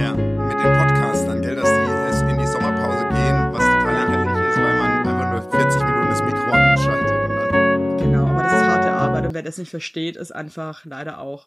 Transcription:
Already playing: nylon-string guitar C#3 G#3 C#4 F4 G#4
0.14 upright bass G#1, nylon-string guitar G#3 C#4 F4
0.18 nylon-string guitar G#4
0.38 trumpet G#4
0.63 upright bass C#2, nylon-string guitar C#3 G#3 C#4 F4 G#4
1.12 upright bass F2, nylon-string guitar G#3 C#4 F4 G#4
1.62 upright bass F#2, nylon-string guitar F#2 C#3 F#3 A3 C#4 F#4, trumpet C#5
1.87 trumpet A4
2.10 upright bass C#2, nylon-string guitar F#3 A3 C#4 F#4
2.37 trumpet A4
2.60 nylon-string guitar F#2 C#3 F#3 A3 C#4 F#4, upright bass F#2
2.89 trumpet G#4
3.10 upright bass C#2, nylon-string guitar F#3 A3 C#4 F#4, trumpet F#4
3.36 nylon-string guitar F#3 A3 C#4 F#4
3.58 upright bass B1, nylon-string guitar B2 F#3 B3 D#4 F#4, trumpet B4
3.85 trumpet A4
4.08 upright bass F#2, nylon-string guitar F#3 B3 D#4 F#4
4.26 trumpet B4
4.35 trumpet A4
4.56 upright bass B1, nylon-string guitar B2 F#3 B3 D#4 F#4
4.81 trumpet G#4
5.03 upright bass F#2, nylon-string guitar F#3 B3 D#4 F#4, trumpet F#4
5.52 upright bass C#2, nylon-string guitar C#3 F3 B3 C#4 G#4, trumpet B4
5.80 trumpet G#4
6.02 upright bass G#1, nylon-string guitar F3 B3 C#4 G#4
6.27 nylon-string guitar B3 C#4 G#4
6.31 trumpet G#4
6.52 upright bass C#2, nylon-string guitar C#3 F3 B3 C#4 G#4, trumpet F5
6.77 trumpet C#5
7.01 upright bass G#1, nylon-string guitar F3 B3 C#4 G#4
7.28 trumpet C#5
7.50 upright bass F#2, nylon-string guitar F#2 C#3 F#3 A3 C#4 F#4, trumpet C#5
8.01 upright bass C#2, nylon-string guitar F#3 A3 C#4 F#4
8.26 nylon-string guitar F#3 A3 C#4 F#4, trumpet F#4
8.51 upright bass F#2, nylon-string guitar F#2 C#3 F#3 A3 C#4 F#4
8.99 upright bass C2, nylon-string guitar F#3 A3 C#4 F#4

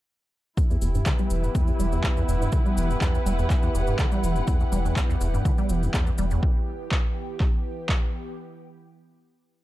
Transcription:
0.57 acid bass E2, analog synth pad E3 B3 G4, string section E4, kick, cabasa
0.70 acid bass E2, cabasa
0.82 sub bass E1, acid bass E2, cabasa
0.95 acid bass G2, cabasa
1.06 acid bass D3, kick, clap, cabasa
1.11 string section B4
1.19 acid bass G3, cabasa
1.30 sub bass E1, acid bass E3, cabasa
1.44 acid bass E2, cabasa
1.55 acid bass E2, kick, cabasa
1.67 acid bass E2, cabasa
1.79 sub bass E1, acid bass G3, string section F#5, cabasa
1.92 acid bass E2, cabasa
2.04 acid bass E2, kick, clap, cabasa
2.17 acid bass E2, cabasa
2.28 sub bass E1, acid bass E2, cabasa
2.41 acid bass G2, cabasa
2.52 acid bass D3, kick, cabasa
2.66 acid bass G3, cabasa
2.77 sub bass E1, acid bass E3, cabasa
2.90 acid bass E2, cabasa
3.01 acid bass E2, kick, clap, cabasa
3.14 acid bass E2, cabasa
3.26 sub bass E1, acid bass G3, cabasa
3.39 acid bass E2, cabasa
3.50 acid bass E2, kick, clap, cabasa
3.63 acid bass E2, cabasa
3.74 sub bass E1, acid bass E2, cabasa
3.87 acid bass G2, cabasa
3.99 acid bass D3, kick, clap, cabasa
4.12 acid bass G3, cabasa
4.23 sub bass E1, acid bass E3, cabasa
4.36 acid bass E2, cabasa
4.47 acid bass E2, kick, cabasa
4.60 acid bass E2, cabasa
4.72 sub bass E1, acid bass G3, cabasa
4.85 acid bass E2, cabasa
4.96 acid bass E2, kick, clap, cabasa
5.09 acid bass E2, cabasa
5.21 sub bass E1, acid bass E2, cabasa
5.34 acid bass G2, cabasa
5.45 acid bass D3, kick, cabasa
5.58 acid bass G3, cabasa
5.69 sub bass E1, acid bass E3, cabasa
5.83 acid bass E2, cabasa
5.94 acid bass E2, kick, clap, cabasa
6.07 acid bass E2, cabasa
6.18 sub bass E1, acid bass G3, cabasa
6.31 acid bass E2, cabasa
6.43 kick
6.92 kick, clap
7.40 kick, clap
7.89 kick, clap

